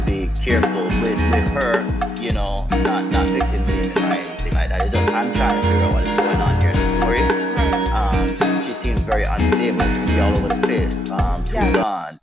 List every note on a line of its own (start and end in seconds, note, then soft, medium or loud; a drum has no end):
0.07 0.46 G#1 medium
0.07 kick loud
0.07 open hi-hat soft
0.07 shaker soft
0.35 shaker medium
0.49 0.61 D#2 medium
0.49 0.87 F#3 medium
0.49 0.87 B3 medium
0.49 0.88 D#4 medium
0.49 0.88 G#4 medium
0.49 open hi-hat soft
0.49 shaker soft
0.63 cross-stick loud
0.63 open hi-hat soft
0.63 low woodblock medium
0.63 shaker soft
0.89 1.03 F#1 loud
0.89 1.14 F#3 loud
0.89 1.14 B3 medium
0.89 1.15 D#4 medium
0.89 1.15 G#4 loud
0.89 kick medium
0.89 cross-stick soft
0.89 shaker medium
1.05 open hi-hat soft
1.05 shaker soft
1.16 1.41 D#2 loud
1.16 2.27 F#3 medium
1.16 2.27 B3 medium
1.16 2.28 D#4 medium
1.16 2.29 G#4 medium
1.16 open hi-hat soft
1.16 shaker soft
1.33 low woodblock medium
1.46 1.58 G#1 medium
1.46 kick medium
1.46 shaker medium
1.61 open hi-hat medium
1.61 shaker soft
1.74 cross-stick loud
1.74 open hi-hat soft
1.74 shaker soft
1.89 kick medium
2.01 low woodblock medium
2.01 shaker medium
2.16 open hi-hat medium
2.16 shaker soft
2.29 2.68 D#1 loud
2.29 kick loud
2.29 open hi-hat soft
2.29 shaker soft
2.58 shaker medium
2.70 2.83 A#1 medium
2.70 3.09 F#3 medium
2.70 3.09 C#4 medium
2.70 3.09 D#4 medium
2.70 3.10 A#4 medium
2.70 open hi-hat medium
2.70 low woodblock medium
2.70 shaker soft
2.85 cross-stick medium
2.85 open hi-hat soft
2.85 shaker soft
3.11 3.25 C#2 loud
3.11 3.38 F#3 medium
3.11 3.39 C#4 medium
3.11 3.39 D#4 medium
3.11 3.39 A#4 loud
3.11 kick medium
3.11 shaker medium
3.28 open hi-hat medium
3.28 shaker soft
3.40 3.70 A#1 medium
3.40 open hi-hat soft
3.40 low woodblock medium
3.40 shaker soft
3.67 3.81 D#1 medium
3.67 3.85 F#3 medium
3.67 3.85 C#4 medium
3.67 3.86 D#4 medium
3.67 3.86 A#4 medium
3.67 kick medium
3.67 shaker medium
3.83 open hi-hat medium
3.83 shaker soft
3.95 4.13 F#3 medium
3.95 4.13 C#4 medium
3.95 4.13 D#4 medium
3.95 4.14 D#5 medium
3.95 cross-stick loud
3.95 open hi-hat soft
3.95 shaker soft
4.11 low woodblock medium
4.24 shaker medium
4.39 4.49 D#1 loud
4.39 open hi-hat medium
4.39 shaker soft
4.52 4.90 A#1 medium
4.52 kick loud
4.52 open hi-hat soft
4.52 shaker soft
4.80 low woodblock medium
4.80 shaker medium
4.94 5.05 F2 medium
4.94 5.32 G#3 medium
4.94 5.32 D4 medium
4.94 5.32 F4 medium
4.94 5.33 A#4 medium
4.94 open hi-hat medium
4.94 shaker soft
5.08 cross-stick loud
5.08 open hi-hat soft
5.08 shaker soft
5.34 5.47 G#1 medium
5.34 5.59 G#3 loud
5.34 5.59 D4 medium
5.34 5.59 F4 medium
5.34 5.60 A#4 loud
5.34 kick medium
5.34 cross-stick soft
5.34 shaker medium
5.50 open hi-hat medium
5.50 low woodblock medium
5.50 shaker soft
5.62 5.86 F2 loud
5.62 6.02 G#3 medium
5.62 6.02 D4 medium
5.62 6.03 F4 medium
5.62 6.03 A#4 medium
5.62 open hi-hat soft
5.62 shaker soft
5.91 6.03 A#1 loud
5.91 kick medium
5.91 shaker medium
6.04 6.72 G#3 medium
6.04 6.72 D4 medium
6.04 6.73 F4 medium
6.04 6.74 A#4 medium
6.04 open hi-hat medium
6.04 shaker soft
6.18 cross-stick loud
6.18 open hi-hat soft
6.18 low woodblock medium
6.18 shaker soft
6.33 kick loud
6.33 high tom soft
6.46 6.69 F2 medium
6.46 kick medium
6.46 mid tom medium
6.46 shaker medium
6.61 mid tom medium
6.61 open hi-hat medium
6.61 shaker soft
6.74 7.12 D#1 loud
6.74 7.10 F#3 loud
6.74 7.11 C#4 medium
6.74 7.11 D#4 medium
6.74 7.11 A#4 loud
6.74 kick loud
6.74 open hi-hat medium
6.74 shaker soft
7.02 open hi-hat soft
7.02 low woodblock medium
7.02 shaker medium
7.17 7.27 A#1 medium
7.17 7.54 F#3 medium
7.17 7.54 C#4 medium
7.17 7.55 D#4 medium
7.17 7.55 A#4 medium
7.17 open hi-hat soft
7.17 shaker soft
7.30 cross-stick loud
7.30 open hi-hat medium
7.30 shaker soft
7.57 7.70 C#2 loud
7.57 7.83 F#3 medium
7.57 7.84 C#4 medium
7.57 7.84 D#4 medium
7.57 7.84 A#4 loud
7.57 kick medium
7.57 open hi-hat soft
7.57 shaker medium
7.73 open hi-hat soft
7.73 low woodblock medium
7.73 shaker soft
7.86 8.15 A#1 medium
7.86 open hi-hat medium
7.86 shaker soft
8.12 8.25 D#1 medium
8.12 8.30 F#3 medium
8.12 8.30 C#4 medium
8.12 8.30 D#4 medium
8.12 8.31 A#4 medium
8.12 kick loud
8.12 open hi-hat soft
8.12 shaker medium
8.28 open hi-hat soft
8.28 shaker soft
8.40 8.57 F#3 medium
8.40 8.58 C#4 medium
8.40 8.58 D#4 medium
8.40 8.58 D#5 medium
8.40 cross-stick loud
8.40 open hi-hat medium
8.40 low woodblock medium
8.40 shaker soft
8.69 open hi-hat soft
8.69 shaker medium
8.84 8.94 G#1 loud
8.84 open hi-hat soft
8.84 shaker soft
8.97 9.35 G#1 loud
8.97 kick loud
8.97 open hi-hat medium
8.97 shaker soft
9.12 low woodblock medium
9.25 open hi-hat soft
9.25 shaker medium
9.38 9.50 D#2 medium
9.38 9.76 F#3 medium
9.38 9.76 B3 medium
9.38 9.76 D#4 medium
9.38 9.77 G#4 medium
9.38 open hi-hat soft
9.38 shaker soft
9.52 cross-stick loud
9.52 open hi-hat medium
9.52 shaker soft
9.79 9.92 F#1 loud
9.79 10.03 F#3 loud
9.79 10.03 B3 loud
9.79 10.04 D#4 medium
9.79 10.04 G#4 loud
9.79 kick medium
9.79 cross-stick soft
9.79 open hi-hat soft
9.79 low woodblock medium
9.79 shaker medium
9.95 open hi-hat soft
9.95 shaker soft
10.05 10.31 D#2 medium
10.05 11.16 F#3 medium
10.05 11.17 B3 medium
10.05 11.17 D#4 medium
10.05 11.18 G#4 medium
10.05 open hi-hat medium
10.05 shaker soft
10.35 10.47 G#1 medium
10.35 kick loud
10.35 open hi-hat soft
10.35 shaker medium
10.50 open hi-hat soft
10.50 low woodblock medium
10.50 shaker soft
10.63 cross-stick loud
10.63 open hi-hat medium
10.63 shaker soft
10.78 kick loud
10.91 open hi-hat soft
10.91 shaker medium
11.06 open hi-hat soft
11.06 shaker soft
11.18 11.57 D#1 loud
11.18 kick loud
11.18 open hi-hat medium
11.18 low woodblock medium
11.18 shaker soft
11.46 open hi-hat soft
11.46 shaker medium
11.60 11.72 A#1 medium
11.60 11.83 F#3 medium
11.60 11.83 C#4 medium
11.60 11.83 D#4 medium
11.60 11.83 A#4 medium
11.60 open hi-hat soft
11.60 shaker soft
11.74 cross-stick loud
11.74 open hi-hat medium
11.74 shaker soft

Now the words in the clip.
be careful with with her. You know, not not victim blaming or anything like that. It's just I'm trying to figure out what is going on here. The story. Right. Um, she seems very unstable. See all over the place. Um, Yes. Tucson.